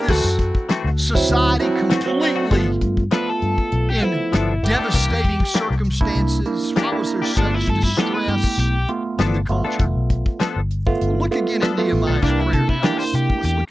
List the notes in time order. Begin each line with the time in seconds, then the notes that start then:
0.08 D2 E3 F#3 A3 C4 E4 F#4 A4, kick, closed hi-hat
0.24 F#2
0.39 kick, snare, closed hi-hat
0.55 kick
0.69 E3 A3 C4 F#4, snare, closed hi-hat
0.84 D2, snare
0.99 closed hi-hat
1.15 F#3 C4 E4, kick
1.29 D2, closed hi-hat
1.47 snare
1.60 F#3 C4 E4 F#4 A5, closed hi-hat
1.76 F#5
1.90 E3 A3 C4 F#4 E5, snare, closed hi-hat
2.06 F#3 C4 F#4
2.21 F#3 C4 E4 F#4 D5, open hi-hat
2.36 A3 C4 F#4
2.50 G1 F3 A3 B3 D4 F4 A4, kick, closed hi-hat
2.81 G2, kick, closed hi-hat
2.97 kick
3.11 F3 A3 B3 D4 F4 A4 B4, snare, closed hi-hat
3.29 A4
3.42 G2, closed hi-hat
3.58 kick
3.72 B1, closed hi-hat
3.90 G4
4.02 F3 A3 B3 E4, closed hi-hat
4.33 G1 F3 B3 D4 A4, snare, closed hi-hat
4.63 G1 A3 B3 E4 G4, closed hi-hat
4.79 B3 D4 A4
4.94 C2 E3 A#3 D4 G4, kick, closed hi-hat
5.10 E2
5.24 kick, closed hi-hat
5.40 kick
5.54 E3 A#3 D4 G4, snare, closed hi-hat
5.70 C2, snare
5.85 closed hi-hat
6.01 A#3 D4 E4, kick
6.15 C2, closed hi-hat
6.46 A#3 D4 E4, closed hi-hat
6.63 snare
6.76 E3 A#3 D4 G4 D5, snare, closed hi-hat
6.92 A#3 D4 E4
7.06 A#5, closed hi-hat
7.22 A#3 D4 G4
7.36 G1 F3 A3 B3 D4 F4 A4, kick, closed hi-hat
7.54 E4
7.67 G2 A4, kick, closed hi-hat
7.83 E4, kick
7.97 F3 A3 B3 D4 E4 G4 A4, snare, closed hi-hat
8.15 B4
8.28 G2 G4, closed hi-hat
8.44 kick
8.58 B1 G4, closed hi-hat
8.88 A3 B3 F4, closed hi-hat
9.19 G1 F3 B3 D4 A4, snare, closed hi-hat
9.49 G1 A3 B3 F4, closed hi-hat
9.65 B3 D4 A4
9.79 F1, kick, closed hi-hat
9.95 B1
10.10 kick, closed hi-hat
10.26 kick
10.40 F3 B3 D4 A4, snare, closed hi-hat
10.56 G1
10.71 closed hi-hat
10.86 A3 B3 F4, kick
11.01 G1, closed hi-hat
11.31 A3 B3 F4, closed hi-hat
11.62 F3 B3 D4 A4, snare, closed hi-hat
11.78 A3 B3 F4
11.92 A1, open hi-hat
12.07 B1 B3 D4 A4
12.22 C2 E3 A#3 D4 E4 G4, kick, closed hi-hat
12.39 E4
12.53 C3 A4, kick, closed hi-hat
12.69 E4, kick
12.83 E3 A#3 D4 E4 G4, snare, closed hi-hat
12.99 C5
13.14 C3 G4, closed hi-hat
13.30 kick
13.44 E2 G4, closed hi-hat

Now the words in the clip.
this society completely in devastating circumstances? Why was there such distress in the culture? Well, look again at Nehemiah's prayer now. Let's, let's look